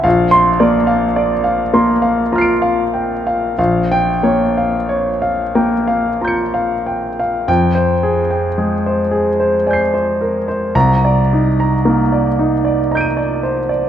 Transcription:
<<
  \new Staff \with { instrumentName = "Grand piano" } { \time 3/4 \key f \dorian \tempo 4 = 54 << { r16 c'''8 r4 r16 <bes'' f''' c'''' d''''>4 | r16 g''8 r4 r16 <bes'' g''' des''''>4 | g''8 r4. <aes'' g''' c''''>4 | bes''8 r4. <bes'' g''' d''''>4 | } \\ { f''8 d''16 f''16 d''16 f''16 c'''16 f''16 f'16 f''16 g''16 f''16 | f''8 des''16 f''16 des''16 f''16 g''16 f''16 f'16 f''16 g''16 f''16 | r16 c''16 aes'16 g''16 aes'16 c''16 aes'16 c''16 d''16 c''16 bes'16 c''16 | r16 d''16 ees'16 bes''16 ees'16 d''16 ees'16 d''16 ees''16 d''16 c''16 d''16 | } >> }
  \new Staff \with { instrumentName = "Grand piano" } { \time 3/4 \key f \dorian bes,,8 bes8 r8 bes8 r4 | bes,,8 bes8 r8 bes8 r4 | f,4 aes8 r4. | c,4 bes8 r4. | }
>>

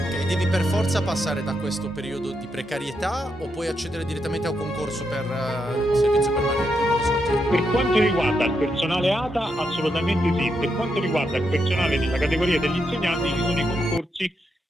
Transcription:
<<
  \new Staff \with { instrumentName = "Violin section" } { \time 2/4 \key des \major \tempo 4 = 130 bes'''4 ges'''4 | ees'''4. r8 | des''2 | ges''2 |
des''2 | des''2 | ees''8 ees''8 f''8 f''8 | ges''8 ges''8 f''8 f''8 |
ges''8 ges''8 ees''8 ees''8 | f''8 f''8 f''8 f''8 | \key bes \minor f'''4 des'''8 c'''8 | des'''8 ees'''8 des'''8 f'''8 |
bes'''8 ges'''8 a'''8 g'''8 | a'''8 f'''8 ees'''8 r8 | f'''4. des''''8 | }
  \new Staff \with { instrumentName = "Violin section" } { \time 2/4 \key des \major << { <ees' des''>4 <ees' des''>4 | <ees' c''>4. r8 | f''4. bes''8 | aes''8 ges''8 f''8 ges''8 |
aes''4. des'''8 | c'''4. bes''8 | aes''4. des'''8 | bes''4. aes''8 |
ges''4. ees''8 | des''4 r4 | \key bes \minor f''2~ | f''2 |
des''4 e''4 | f''2 | f''16 des''16 f''16 des''16 f''16 a''16 f''16 a''16 | } \\ { r2 | r2 | r2 | r2 |
r2 | r2 | r2 | r2 |
r2 | r2 | bes'4 a'4 | bes'2~ |
bes'2 | f'2 | bes'16 f'16 bes'16 f'16 a'16 f'16 a'16 f'16 | } >> }
  \new Staff \with { instrumentName = "Viola section" } { \time 2/4 \key des \major << { bes'2 | c''4. r8 | f'4. bes'8 | aes'8 ges'8 f'8 ges'8 |
aes'4. des''8 | c''4. bes'8 | aes'4. des''8 | bes'4. aes'8 |
ges'4. ees'8 | des'4 r4 | \key bes \minor f'2~ | f'2 |
ges'4 g'4 | ees'2 | f'16 bes'16 f'16 bes'16 f'16 a'16 f'16 a'16 | } \\ { r2 | r2 | r2 | r2 |
r2 | r2 | r2 | r2 |
r2 | r2 | des'4 c'4 | bes2~ |
bes4 c'4~ | c'2 | bes16 des'16 bes16 des'16 a16 c'16 a16 c'16 | } >> }
  \new Staff \with { instrumentName = "Cello section" } { \clef bass \time 2/4 \key des \major ges,2 | aes,4. r8 | des,2 | ees,2 |
f,4 aes,4 | bes,2 | c8 c8 des8 des8 | des8 des8 des8 des8 |
bes,8 bes,8 aes,8 aes,8 | des8 des8 des8 des8 | \key bes \minor f'4 a'4 | bes'4 aes'4 |
ges'4 e'4 | f'2~ | f'4 f'4 | }
  \new Staff \with { instrumentName = "Double bass section" } { \clef bass \time 2/4 \key des \major ges,,2 | aes,,4. r8 | des,2 | ees,2 |
f,,4 aes,,4 | bes,,2 | c,8 c,8 des,8 des,8 | des,8 des,8 des,8 des,8 |
bes,,8 bes,,8 aes,,8 aes,,8 | des,8 des,8 des,8 des,8 | \key bes \minor bes,,4 f,4 | des,2 |
ges,4 c,4 | f,,2 | bes,,4 a,,4 | }
>>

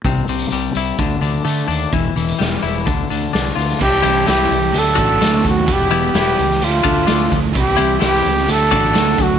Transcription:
<<
  \new Staff \with { instrumentName = "Trumpet" } { \time 4/4 \key c \major \tempo 4 = 128 r1 | r1 | g'4 g'4 a'4. fis'8 | g'4 g'4 f'4. r8 |
g'4 g'4 a'4. fis'8 | }
  \new Staff \with { instrumentName = "Clean electric guitar" } { \time 4/4 \key c \major c8 c8 g8 e'8 d8 d8 a8 d'8 | e8 e8 g8 e'8 d8 d8 d'8 f'8 | r8 <e g c' e'>8 <e g c' e'>8 r4 <d a d' fis'>8 <d a d' fis'>8 r8 | r8 <e g b e'>8 <e g b e'>8 r4 <d a d' f'>8 <d a d' f'>8 r8 |
r8 <e g c' e'>8 <e g c' e'>8 r4 <d a d' fis'>8 <d a d' fis'>8 r8 | }
  \new Staff \with { instrumentName = "Distorted electric guitar" } { \time 4/4 \key c \major r1 | r1 | <e c' e'>8 <e c'>8 <e c' e'>8 <e c'>8 <fis a d'>8 <fis a d'>8 <fis a>8 <fis a>8 | <e b e'>8 <e b>8 <e b e'>8 <e b>8 <f a d'>8 <f a d'>8 <f a>8 <f a>8 |
<e c' e'>8 <e c'>8 <e c' e'>8 <e c'>8 <fis a d'>8 <fis a d'>8 <fis a>8 <fis a>8 | }
  \new Staff \with { instrumentName = "Fingered electric bass" } { \clef bass \time 4/4 \key c \major c,8 c,8 c,8 c,8 d,8 d,8 d8 ees,8 | e,,8 e,,8 e,,8 e,,8 d,8 d,8 c,8 d,8 | c,8 c,8 c,8 c,8 d,8 a,,8 d,8 ees,8 | e,,4 e,,8 des,8 d,8 d,8 d,8 d,8 |
c,8 c,8 c,8 des,8 d,8 a,,8 d,8 d,8 | }
  \new DrumStaff \with { instrumentName = "Drums" } \drummode { \time 4/4 <hh bd>8 hh16 hh16 hh8 hh8 <hh bd>8 hh8 hh8 hh8 | <hh bd>8 hh16 hh16 <hh sn>8 hh8 <hh bd>8 hh8 <hh sn>8 hh16 hh16 | <cymc bd>8 hh8 <hh sn>8 hh8 hh8 <hh bd>8 <hh sn>8 <hh bd>8 | <hh bd>8 hh8 <hh sn>8 hh16 sn16 hh8 <hh bd>8 <hh sn>8 <hh bd>8 |
<hh bd>8 hh8 <hh sn>8 hh16 sn16 hh8 <hh bd>8 <hh sn>8 <hh bd>8 | }
>>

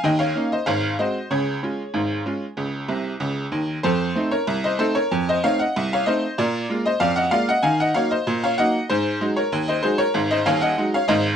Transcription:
<<
  \new Staff \with { instrumentName = "Honky-tonk piano" } { \time 2/4 \key f \phrygian \tempo 4 = 95 <ees'' g''>16 <des'' f''>8 <c'' ees''>16 <des'' f''>8 <c'' ees''>8 | <aes' des''>2~ | <aes' des''>4. r8 | <a' c''>8. <bes' des''>8 <c'' ees''>16 <a' c''>16 <bes' des''>16~ |
<bes' des''>16 <c'' ees''>16 <des'' f''>16 <ees'' ges''>8 <des'' f''>16 <c'' ees''>8 | <bes' d''>8. <c'' ees''>16 <d'' f''>16 <ees'' ges''>16 <d'' f''>16 <ees'' ges''>16 | <f'' aes''>16 <ees'' ges''>16 <des'' f''>16 <c'' ees''>8 <des'' f''>16 <ees'' ges''>8 | <aes' c''>8. <bes' des''>8 <c'' ees''>16 <aes' c''>16 <bes' des''>16~ |
<bes' des''>16 <c'' ees''>16 <des'' f''>16 <ees'' ges''>8 <des'' f''>16 <c'' ees''>8 | }
  \new Staff \with { instrumentName = "Honky-tonk piano" } { \clef bass \time 2/4 \key f \phrygian <ees, ees>8 <bes des' ees'>8 <aes,, aes,>8 <aes c' ges'>8 | <des, des>8 <aes des' f'>8 <aes,, aes,>8 <aes des' f'>8 | <des, des>8 <c, c>8 <des, des>8 <ees, ees>8 | f,8 <a c' ees'>8 c,8 <a c' ees'>8 |
f,8 <a c' ees'>8 c,8 <a c' ees'>8 | bes,8 <aes bes f'>8 f,8 <aes bes f'>8 | ees8 <ges bes ees'>8 bes,8 <ges bes ees'>8 | aes,8 <ges aes ees'>8 ees,8 <ges aes ees'>8 |
<aes,, aes,>8 <ees,, ees,>8 <ges aes ees'>8 <aes,, aes,>8 | }
>>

